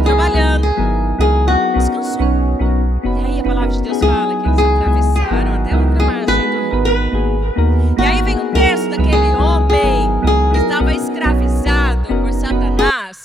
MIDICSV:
0, 0, Header, 1, 4, 480
1, 0, Start_track
1, 0, Tempo, 566038
1, 1487, Time_signature, 4, 2, 24, 8
1, 10947, End_track
2, 0, Start_track
2, 0, Title_t, "Nylon-string guitar"
2, 0, Program_c, 0, 24
2, 51, Note_on_c, 0, 68, 95
2, 525, Note_off_c, 0, 68, 0
2, 536, Note_on_c, 0, 68, 91
2, 1012, Note_off_c, 0, 68, 0
2, 1022, Note_on_c, 0, 68, 86
2, 1248, Note_off_c, 0, 68, 0
2, 1252, Note_on_c, 0, 66, 75
2, 2175, Note_off_c, 0, 66, 0
2, 3411, Note_on_c, 0, 68, 82
2, 3874, Note_off_c, 0, 68, 0
2, 3884, Note_on_c, 0, 68, 84
2, 4369, Note_off_c, 0, 68, 0
2, 4373, Note_on_c, 0, 66, 76
2, 5056, Note_off_c, 0, 66, 0
2, 5085, Note_on_c, 0, 68, 83
2, 5150, Note_off_c, 0, 68, 0
2, 5326, Note_on_c, 0, 71, 108
2, 5801, Note_off_c, 0, 71, 0
2, 5811, Note_on_c, 0, 71, 86
2, 6495, Note_off_c, 0, 71, 0
2, 6771, Note_on_c, 0, 66, 84
2, 7252, Note_on_c, 0, 70, 108
2, 7263, Note_off_c, 0, 66, 0
2, 7696, Note_off_c, 0, 70, 0
2, 7738, Note_on_c, 0, 68, 90
2, 8179, Note_off_c, 0, 68, 0
2, 8222, Note_on_c, 0, 68, 90
2, 8701, Note_off_c, 0, 68, 0
2, 8711, Note_on_c, 0, 68, 88
2, 8935, Note_off_c, 0, 68, 0
2, 8939, Note_on_c, 0, 70, 88
2, 10579, Note_off_c, 0, 70, 0
2, 10844, Note_on_c, 0, 68, 93
2, 10947, Note_off_c, 0, 68, 0
2, 10947, End_track
3, 0, Start_track
3, 0, Title_t, "Synth keys"
3, 0, Program_c, 1, 88
3, 0, Note_on_c, 1, 54, 86
3, 0, Note_on_c, 1, 59, 76
3, 0, Note_on_c, 1, 63, 83
3, 0, Note_on_c, 1, 64, 77
3, 0, Note_on_c, 1, 71, 92
3, 261, Note_off_c, 1, 54, 0
3, 263, Note_off_c, 1, 59, 0
3, 265, Note_off_c, 1, 63, 0
3, 269, Note_off_c, 1, 64, 0
3, 272, Note_off_c, 1, 71, 0
3, 285, Note_on_c, 1, 54, 76
3, 289, Note_on_c, 1, 59, 67
3, 294, Note_on_c, 1, 63, 67
3, 298, Note_on_c, 1, 64, 72
3, 307, Note_on_c, 1, 68, 85
3, 472, Note_off_c, 1, 54, 0
3, 474, Note_off_c, 1, 59, 0
3, 476, Note_off_c, 1, 63, 0
3, 478, Note_off_c, 1, 64, 0
3, 483, Note_off_c, 1, 68, 0
3, 652, Note_on_c, 1, 54, 79
3, 656, Note_on_c, 1, 59, 73
3, 663, Note_on_c, 1, 63, 71
3, 667, Note_on_c, 1, 64, 72
3, 674, Note_on_c, 1, 70, 87
3, 976, Note_off_c, 1, 54, 0
3, 978, Note_off_c, 1, 59, 0
3, 982, Note_off_c, 1, 63, 0
3, 984, Note_off_c, 1, 64, 0
3, 987, Note_off_c, 1, 70, 0
3, 1004, Note_on_c, 1, 54, 82
3, 1005, Note_on_c, 1, 59, 74
3, 1011, Note_on_c, 1, 63, 78
3, 1018, Note_on_c, 1, 64, 75
3, 1022, Note_on_c, 1, 70, 88
3, 1220, Note_off_c, 1, 54, 0
3, 1221, Note_off_c, 1, 59, 0
3, 1224, Note_off_c, 1, 63, 0
3, 1227, Note_off_c, 1, 64, 0
3, 1229, Note_off_c, 1, 70, 0
3, 1244, Note_on_c, 1, 54, 69
3, 1251, Note_on_c, 1, 59, 68
3, 1255, Note_on_c, 1, 63, 68
3, 1259, Note_on_c, 1, 64, 65
3, 1267, Note_on_c, 1, 68, 76
3, 1460, Note_off_c, 1, 54, 0
3, 1464, Note_off_c, 1, 59, 0
3, 1466, Note_off_c, 1, 63, 0
3, 1468, Note_off_c, 1, 64, 0
3, 1472, Note_off_c, 1, 68, 0
3, 1473, Note_on_c, 1, 59, 82
3, 1483, Note_on_c, 1, 61, 74
3, 1485, Note_on_c, 1, 63, 78
3, 1491, Note_on_c, 1, 66, 72
3, 1499, Note_on_c, 1, 70, 92
3, 1823, Note_off_c, 1, 59, 0
3, 1828, Note_off_c, 1, 61, 0
3, 1829, Note_off_c, 1, 63, 0
3, 1832, Note_off_c, 1, 66, 0
3, 1836, Note_off_c, 1, 70, 0
3, 1856, Note_on_c, 1, 59, 88
3, 1862, Note_on_c, 1, 61, 80
3, 1868, Note_on_c, 1, 63, 75
3, 1872, Note_on_c, 1, 66, 76
3, 1881, Note_on_c, 1, 73, 96
3, 2178, Note_off_c, 1, 59, 0
3, 2181, Note_off_c, 1, 61, 0
3, 2184, Note_off_c, 1, 63, 0
3, 2186, Note_off_c, 1, 66, 0
3, 2191, Note_off_c, 1, 73, 0
3, 2199, Note_on_c, 1, 59, 74
3, 2202, Note_on_c, 1, 61, 72
3, 2206, Note_on_c, 1, 63, 71
3, 2212, Note_on_c, 1, 66, 68
3, 2218, Note_on_c, 1, 70, 76
3, 2388, Note_off_c, 1, 59, 0
3, 2390, Note_off_c, 1, 61, 0
3, 2392, Note_off_c, 1, 63, 0
3, 2395, Note_off_c, 1, 66, 0
3, 2398, Note_off_c, 1, 70, 0
3, 2573, Note_on_c, 1, 59, 76
3, 2575, Note_on_c, 1, 61, 65
3, 2581, Note_on_c, 1, 63, 69
3, 2589, Note_on_c, 1, 66, 69
3, 2597, Note_on_c, 1, 71, 85
3, 2897, Note_off_c, 1, 59, 0
3, 2898, Note_off_c, 1, 61, 0
3, 2901, Note_off_c, 1, 63, 0
3, 2905, Note_off_c, 1, 66, 0
3, 2909, Note_off_c, 1, 71, 0
3, 2917, Note_on_c, 1, 59, 76
3, 2921, Note_on_c, 1, 61, 63
3, 2927, Note_on_c, 1, 63, 69
3, 2932, Note_on_c, 1, 66, 65
3, 2938, Note_on_c, 1, 71, 79
3, 3025, Note_off_c, 1, 59, 0
3, 3027, Note_off_c, 1, 61, 0
3, 3030, Note_off_c, 1, 63, 0
3, 3033, Note_off_c, 1, 66, 0
3, 3036, Note_off_c, 1, 71, 0
3, 3052, Note_on_c, 1, 59, 71
3, 3057, Note_on_c, 1, 61, 69
3, 3062, Note_on_c, 1, 63, 68
3, 3066, Note_on_c, 1, 66, 72
3, 3074, Note_on_c, 1, 70, 84
3, 3265, Note_off_c, 1, 59, 0
3, 3267, Note_off_c, 1, 61, 0
3, 3270, Note_off_c, 1, 63, 0
3, 3272, Note_off_c, 1, 66, 0
3, 3275, Note_off_c, 1, 70, 0
3, 3297, Note_on_c, 1, 59, 71
3, 3304, Note_on_c, 1, 61, 70
3, 3306, Note_on_c, 1, 63, 68
3, 3312, Note_on_c, 1, 66, 73
3, 3318, Note_on_c, 1, 68, 85
3, 3379, Note_off_c, 1, 59, 0
3, 3382, Note_off_c, 1, 61, 0
3, 3383, Note_off_c, 1, 63, 0
3, 3386, Note_off_c, 1, 66, 0
3, 3389, Note_off_c, 1, 68, 0
3, 3399, Note_on_c, 1, 54, 85
3, 3401, Note_on_c, 1, 59, 76
3, 3410, Note_on_c, 1, 63, 77
3, 3413, Note_on_c, 1, 64, 73
3, 3423, Note_on_c, 1, 68, 87
3, 3746, Note_off_c, 1, 54, 0
3, 3747, Note_off_c, 1, 59, 0
3, 3751, Note_off_c, 1, 63, 0
3, 3753, Note_off_c, 1, 64, 0
3, 3758, Note_off_c, 1, 68, 0
3, 3772, Note_on_c, 1, 54, 78
3, 3777, Note_on_c, 1, 59, 75
3, 3780, Note_on_c, 1, 63, 80
3, 3789, Note_on_c, 1, 64, 74
3, 3796, Note_on_c, 1, 71, 90
3, 4096, Note_off_c, 1, 54, 0
3, 4099, Note_off_c, 1, 59, 0
3, 4100, Note_off_c, 1, 63, 0
3, 4105, Note_off_c, 1, 64, 0
3, 4108, Note_off_c, 1, 71, 0
3, 4117, Note_on_c, 1, 54, 74
3, 4126, Note_on_c, 1, 59, 69
3, 4132, Note_on_c, 1, 63, 67
3, 4135, Note_on_c, 1, 64, 68
3, 4140, Note_on_c, 1, 68, 80
3, 4308, Note_off_c, 1, 54, 0
3, 4312, Note_off_c, 1, 59, 0
3, 4315, Note_off_c, 1, 63, 0
3, 4317, Note_off_c, 1, 64, 0
3, 4319, Note_off_c, 1, 68, 0
3, 4501, Note_on_c, 1, 54, 75
3, 4503, Note_on_c, 1, 59, 72
3, 4510, Note_on_c, 1, 63, 68
3, 4515, Note_on_c, 1, 64, 73
3, 4523, Note_on_c, 1, 70, 83
3, 4821, Note_off_c, 1, 54, 0
3, 4822, Note_off_c, 1, 59, 0
3, 4825, Note_off_c, 1, 63, 0
3, 4828, Note_off_c, 1, 64, 0
3, 4832, Note_off_c, 1, 70, 0
3, 4841, Note_on_c, 1, 54, 84
3, 4849, Note_on_c, 1, 59, 77
3, 4852, Note_on_c, 1, 63, 78
3, 4860, Note_on_c, 1, 64, 77
3, 4867, Note_on_c, 1, 70, 92
3, 5059, Note_off_c, 1, 54, 0
3, 5063, Note_off_c, 1, 59, 0
3, 5064, Note_off_c, 1, 63, 0
3, 5068, Note_off_c, 1, 64, 0
3, 5072, Note_off_c, 1, 70, 0
3, 5080, Note_on_c, 1, 54, 75
3, 5085, Note_on_c, 1, 59, 64
3, 5088, Note_on_c, 1, 63, 69
3, 5097, Note_on_c, 1, 64, 65
3, 5100, Note_on_c, 1, 68, 80
3, 5298, Note_off_c, 1, 54, 0
3, 5301, Note_off_c, 1, 59, 0
3, 5302, Note_off_c, 1, 63, 0
3, 5307, Note_off_c, 1, 64, 0
3, 5308, Note_off_c, 1, 68, 0
3, 5312, Note_on_c, 1, 56, 83
3, 5320, Note_on_c, 1, 59, 77
3, 5321, Note_on_c, 1, 63, 76
3, 5332, Note_on_c, 1, 66, 80
3, 5336, Note_on_c, 1, 68, 92
3, 5663, Note_off_c, 1, 56, 0
3, 5666, Note_off_c, 1, 59, 0
3, 5667, Note_off_c, 1, 63, 0
3, 5673, Note_off_c, 1, 66, 0
3, 5674, Note_off_c, 1, 68, 0
3, 5691, Note_on_c, 1, 70, 90
3, 5700, Note_on_c, 1, 59, 83
3, 5704, Note_on_c, 1, 63, 80
3, 5709, Note_on_c, 1, 66, 76
3, 5713, Note_on_c, 1, 71, 96
3, 6016, Note_off_c, 1, 70, 0
3, 6020, Note_off_c, 1, 59, 0
3, 6022, Note_off_c, 1, 63, 0
3, 6025, Note_off_c, 1, 66, 0
3, 6027, Note_off_c, 1, 71, 0
3, 6035, Note_on_c, 1, 58, 72
3, 6042, Note_on_c, 1, 59, 67
3, 6047, Note_on_c, 1, 63, 67
3, 6054, Note_on_c, 1, 66, 64
3, 6060, Note_on_c, 1, 68, 87
3, 6227, Note_off_c, 1, 58, 0
3, 6230, Note_off_c, 1, 59, 0
3, 6233, Note_off_c, 1, 63, 0
3, 6236, Note_off_c, 1, 66, 0
3, 6239, Note_off_c, 1, 68, 0
3, 6409, Note_on_c, 1, 58, 75
3, 6413, Note_on_c, 1, 59, 74
3, 6421, Note_on_c, 1, 63, 71
3, 6426, Note_on_c, 1, 66, 73
3, 6432, Note_on_c, 1, 70, 91
3, 6735, Note_off_c, 1, 58, 0
3, 6737, Note_off_c, 1, 59, 0
3, 6741, Note_off_c, 1, 63, 0
3, 6743, Note_off_c, 1, 66, 0
3, 6746, Note_off_c, 1, 70, 0
3, 6756, Note_on_c, 1, 58, 89
3, 6763, Note_on_c, 1, 59, 80
3, 6767, Note_on_c, 1, 63, 76
3, 6774, Note_on_c, 1, 66, 75
3, 6780, Note_on_c, 1, 70, 90
3, 6976, Note_off_c, 1, 58, 0
3, 6980, Note_off_c, 1, 59, 0
3, 6982, Note_off_c, 1, 63, 0
3, 6985, Note_off_c, 1, 66, 0
3, 6988, Note_off_c, 1, 70, 0
3, 6994, Note_on_c, 1, 58, 76
3, 7002, Note_on_c, 1, 59, 66
3, 7005, Note_on_c, 1, 63, 67
3, 7008, Note_on_c, 1, 66, 68
3, 7018, Note_on_c, 1, 68, 81
3, 7215, Note_off_c, 1, 58, 0
3, 7219, Note_off_c, 1, 59, 0
3, 7221, Note_off_c, 1, 63, 0
3, 7222, Note_off_c, 1, 66, 0
3, 7227, Note_off_c, 1, 68, 0
3, 7230, Note_on_c, 1, 54, 82
3, 7233, Note_on_c, 1, 59, 75
3, 7241, Note_on_c, 1, 63, 79
3, 7245, Note_on_c, 1, 64, 77
3, 7252, Note_on_c, 1, 68, 93
3, 7581, Note_off_c, 1, 54, 0
3, 7583, Note_off_c, 1, 59, 0
3, 7587, Note_off_c, 1, 63, 0
3, 7589, Note_off_c, 1, 64, 0
3, 7592, Note_off_c, 1, 68, 0
3, 7609, Note_on_c, 1, 54, 87
3, 7617, Note_on_c, 1, 59, 74
3, 7619, Note_on_c, 1, 63, 79
3, 7627, Note_on_c, 1, 64, 78
3, 7630, Note_on_c, 1, 71, 98
3, 7934, Note_off_c, 1, 54, 0
3, 7939, Note_off_c, 1, 59, 0
3, 7940, Note_off_c, 1, 63, 0
3, 7944, Note_off_c, 1, 64, 0
3, 7945, Note_off_c, 1, 71, 0
3, 7955, Note_on_c, 1, 54, 77
3, 7958, Note_on_c, 1, 59, 72
3, 7965, Note_on_c, 1, 63, 69
3, 7967, Note_on_c, 1, 64, 71
3, 7975, Note_on_c, 1, 68, 84
3, 8146, Note_off_c, 1, 54, 0
3, 8148, Note_off_c, 1, 59, 0
3, 8152, Note_off_c, 1, 63, 0
3, 8153, Note_off_c, 1, 64, 0
3, 8157, Note_off_c, 1, 68, 0
3, 8327, Note_on_c, 1, 54, 74
3, 8334, Note_on_c, 1, 59, 77
3, 8334, Note_on_c, 1, 63, 72
3, 8342, Note_on_c, 1, 64, 71
3, 8348, Note_on_c, 1, 70, 86
3, 8654, Note_off_c, 1, 54, 0
3, 8657, Note_off_c, 1, 59, 0
3, 8657, Note_off_c, 1, 63, 0
3, 8661, Note_off_c, 1, 64, 0
3, 8664, Note_off_c, 1, 70, 0
3, 8667, Note_on_c, 1, 54, 88
3, 8673, Note_on_c, 1, 59, 82
3, 8676, Note_on_c, 1, 63, 76
3, 8683, Note_on_c, 1, 64, 76
3, 8687, Note_on_c, 1, 70, 97
3, 8892, Note_off_c, 1, 54, 0
3, 8895, Note_off_c, 1, 59, 0
3, 8896, Note_off_c, 1, 63, 0
3, 8900, Note_off_c, 1, 64, 0
3, 8902, Note_off_c, 1, 70, 0
3, 8908, Note_on_c, 1, 54, 74
3, 8916, Note_on_c, 1, 59, 67
3, 8923, Note_on_c, 1, 63, 63
3, 8927, Note_on_c, 1, 64, 70
3, 8930, Note_on_c, 1, 68, 82
3, 9132, Note_off_c, 1, 54, 0
3, 9136, Note_off_c, 1, 59, 0
3, 9140, Note_off_c, 1, 63, 0
3, 9142, Note_off_c, 1, 64, 0
3, 9143, Note_off_c, 1, 68, 0
3, 9151, Note_on_c, 1, 59, 85
3, 9156, Note_on_c, 1, 61, 76
3, 9159, Note_on_c, 1, 63, 77
3, 9166, Note_on_c, 1, 66, 79
3, 9168, Note_on_c, 1, 70, 91
3, 9502, Note_off_c, 1, 59, 0
3, 9505, Note_off_c, 1, 61, 0
3, 9506, Note_off_c, 1, 63, 0
3, 9509, Note_off_c, 1, 66, 0
3, 9511, Note_off_c, 1, 70, 0
3, 9522, Note_on_c, 1, 59, 90
3, 9528, Note_on_c, 1, 61, 79
3, 9533, Note_on_c, 1, 63, 84
3, 9539, Note_on_c, 1, 66, 77
3, 9546, Note_on_c, 1, 73, 95
3, 9851, Note_off_c, 1, 59, 0
3, 9854, Note_off_c, 1, 61, 0
3, 9857, Note_off_c, 1, 63, 0
3, 9860, Note_off_c, 1, 66, 0
3, 9863, Note_off_c, 1, 73, 0
3, 9872, Note_on_c, 1, 59, 74
3, 9875, Note_on_c, 1, 61, 69
3, 9885, Note_on_c, 1, 63, 72
3, 9891, Note_on_c, 1, 66, 71
3, 9894, Note_on_c, 1, 70, 84
3, 10065, Note_off_c, 1, 59, 0
3, 10067, Note_off_c, 1, 61, 0
3, 10072, Note_off_c, 1, 63, 0
3, 10075, Note_off_c, 1, 66, 0
3, 10076, Note_off_c, 1, 70, 0
3, 10252, Note_on_c, 1, 59, 80
3, 10255, Note_on_c, 1, 61, 76
3, 10263, Note_on_c, 1, 63, 72
3, 10267, Note_on_c, 1, 66, 69
3, 10272, Note_on_c, 1, 70, 86
3, 10576, Note_off_c, 1, 59, 0
3, 10578, Note_off_c, 1, 61, 0
3, 10582, Note_off_c, 1, 63, 0
3, 10584, Note_off_c, 1, 66, 0
3, 10586, Note_off_c, 1, 70, 0
3, 10597, Note_on_c, 1, 59, 81
3, 10597, Note_on_c, 1, 61, 75
3, 10605, Note_on_c, 1, 63, 77
3, 10612, Note_on_c, 1, 66, 81
3, 10617, Note_on_c, 1, 71, 93
3, 10817, Note_off_c, 1, 59, 0
3, 10817, Note_off_c, 1, 61, 0
3, 10821, Note_off_c, 1, 63, 0
3, 10824, Note_off_c, 1, 66, 0
3, 10827, Note_off_c, 1, 71, 0
3, 10831, Note_on_c, 1, 59, 70
3, 10837, Note_on_c, 1, 61, 63
3, 10841, Note_on_c, 1, 63, 67
3, 10847, Note_on_c, 1, 66, 63
3, 10850, Note_on_c, 1, 70, 77
3, 10947, Note_off_c, 1, 59, 0
3, 10947, Note_off_c, 1, 61, 0
3, 10947, Note_off_c, 1, 63, 0
3, 10947, Note_off_c, 1, 66, 0
3, 10947, Note_off_c, 1, 70, 0
3, 10947, End_track
4, 0, Start_track
4, 0, Title_t, "Analog synth bass"
4, 0, Program_c, 2, 38
4, 0, Note_on_c, 2, 37, 78
4, 244, Note_off_c, 2, 37, 0
4, 291, Note_on_c, 2, 37, 77
4, 606, Note_off_c, 2, 37, 0
4, 667, Note_on_c, 2, 32, 82
4, 964, Note_off_c, 2, 32, 0
4, 1010, Note_on_c, 2, 37, 87
4, 1326, Note_off_c, 2, 37, 0
4, 1490, Note_on_c, 2, 35, 87
4, 1588, Note_off_c, 2, 35, 0
4, 1862, Note_on_c, 2, 35, 77
4, 2162, Note_off_c, 2, 35, 0
4, 2207, Note_on_c, 2, 35, 80
4, 2524, Note_off_c, 2, 35, 0
4, 2583, Note_on_c, 2, 30, 74
4, 2882, Note_off_c, 2, 30, 0
4, 2929, Note_on_c, 2, 30, 99
4, 3246, Note_off_c, 2, 30, 0
4, 3409, Note_on_c, 2, 37, 89
4, 3507, Note_off_c, 2, 37, 0
4, 3780, Note_on_c, 2, 37, 78
4, 4080, Note_off_c, 2, 37, 0
4, 4121, Note_on_c, 2, 37, 76
4, 4441, Note_off_c, 2, 37, 0
4, 4499, Note_on_c, 2, 32, 77
4, 4800, Note_off_c, 2, 32, 0
4, 4844, Note_on_c, 2, 37, 86
4, 5163, Note_off_c, 2, 37, 0
4, 5328, Note_on_c, 2, 32, 95
4, 5427, Note_off_c, 2, 32, 0
4, 5702, Note_on_c, 2, 32, 78
4, 6002, Note_off_c, 2, 32, 0
4, 6045, Note_on_c, 2, 32, 78
4, 6364, Note_off_c, 2, 32, 0
4, 6424, Note_on_c, 2, 39, 77
4, 6723, Note_off_c, 2, 39, 0
4, 6768, Note_on_c, 2, 32, 83
4, 7085, Note_off_c, 2, 32, 0
4, 7249, Note_on_c, 2, 37, 91
4, 7347, Note_off_c, 2, 37, 0
4, 7621, Note_on_c, 2, 37, 81
4, 7921, Note_off_c, 2, 37, 0
4, 7965, Note_on_c, 2, 37, 80
4, 8283, Note_off_c, 2, 37, 0
4, 8338, Note_on_c, 2, 32, 74
4, 8640, Note_off_c, 2, 32, 0
4, 8682, Note_on_c, 2, 37, 86
4, 9002, Note_off_c, 2, 37, 0
4, 9161, Note_on_c, 2, 35, 88
4, 9263, Note_off_c, 2, 35, 0
4, 9542, Note_on_c, 2, 35, 77
4, 9842, Note_off_c, 2, 35, 0
4, 9884, Note_on_c, 2, 35, 79
4, 10203, Note_off_c, 2, 35, 0
4, 10262, Note_on_c, 2, 30, 85
4, 10561, Note_off_c, 2, 30, 0
4, 10605, Note_on_c, 2, 30, 109
4, 10923, Note_off_c, 2, 30, 0
4, 10947, End_track
0, 0, End_of_file